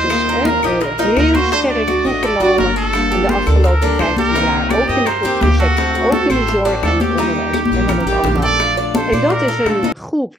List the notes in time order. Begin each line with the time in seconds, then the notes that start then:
Already playing: D#2 G3 D4 E4 C5 D#5
0.09 D#3 A#3 D#4 F4 A#4, high bongo, high conga, claves
0.28 A#4, high bongo, high conga
0.45 A#4, high bongo, high conga
0.62 A#1 A#3 D#4 F4 G4 A#4 D#5, high bongo, high conga, claves
0.80 A#4, muted steel-string acoustic guitar stroke, high bongo, high conga
0.98 A#3 D#4 F4 A#4, high bongo, high conga
1.16 D2 A#3 D#4 F4 A#4, high bongo, low bongo, high conga, claves
1.34 F#4 C5, high conga
1.52 D3 A3 D4 F#4 C5, high bongo, high conga
1.70 D5, high bongo, high conga
1.88 F#4, high bongo, high conga, claves
2.05 A1 A3 D4 F#4 D#5, high conga
2.23 A4 D5, muted steel-string acoustic guitar stroke, high bongo, high conga, claves
2.40 A1 A3 D4 F#4 D5, high bongo, high conga
2.58 G1 D3 A3 D4 F#4 A#4, high bongo, low bongo, high conga
2.76 A4, high bongo
2.93 D3 G3 A#3 D4 A4, high bongo, high conga, claves
3.12 G4, high bongo, high conga
3.29 C5, high bongo, high conga
3.46 D2 G3 A#3 D4 A4, high bongo, claves
3.64 A#4, muted steel-string acoustic guitar stroke, high bongo, high conga
3.81 G3 A#3 D4 A4, high bongo, high conga
3.99 C2 G3 A#3 D4 A4 C5, high bongo, low bongo, high conga, claves
4.17 G4 A#4, high conga
4.35 C3 D#3 A#3 C4 D#4 G4, high bongo, high conga
4.53 high bongo, high conga
4.70 G4 D5, high bongo, high conga, claves
4.88 G2 D#3 A#3 C4 G4 D#5, high conga
5.06 A#4 C5, muted steel-string acoustic guitar stroke, high bongo, high conga, claves
5.23 D#2 D#3 A#3 C4 G4, high bongo, high conga
5.41 D2 A#3 C4 G4, high bongo, low bongo, high conga
5.59 F#4 A4, high bongo
5.77 D3 A3 C4 F#4, high bongo, high conga, claves
5.94 F#4, high bongo, high conga
6.11 A4, high bongo, high conga
6.29 A1 A3 C4 F#4 A4 C5, high bongo, high conga, claves
6.47 muted steel-string acoustic guitar stroke, high bongo, high conga
6.65 A3 C4 D4 F#4, high bongo, high conga
6.82 D#2 D3 A3 C4 F#4 A4, high bongo, low bongo, high conga, claves
7.00 G4, high conga
7.17 D#3 G3 A#3 D#4 G4, high bongo, high conga
7.36 high bongo, high conga
7.53 G4, high bongo, high conga, claves
7.65 high conga
7.71 A#1 G3 A#3 D#4 G4
7.88 A#4, muted steel-string acoustic guitar stroke, high bongo, low conga, claves
8.00 low conga
8.06 A1 G3 A#3 D#4 G4, high bongo
8.23 A#1 G3 A#3 D#4 G4, high bongo, low bongo, low conga
8.36 low conga
8.42 A4 D5, high bongo
8.48 low conga
8.59 D3 A3 D4 F4, high bongo, high conga, claves
8.76 D5, high bongo, high conga
8.95 D3 A3 D4 F4 A4 C5, high bongo, high conga
9.12 A#2 A3 D4 F4 D5, high bongo, high conga, claves
9.29 A#4, high bongo, high conga
9.47 A4, muted steel-string acoustic guitar stroke, high bongo, high conga
9.65 A#2 D3 A3 D4 F4 A4, high bongo, low bongo, high conga, claves
9.83 A3 D4 D#4 F4, high conga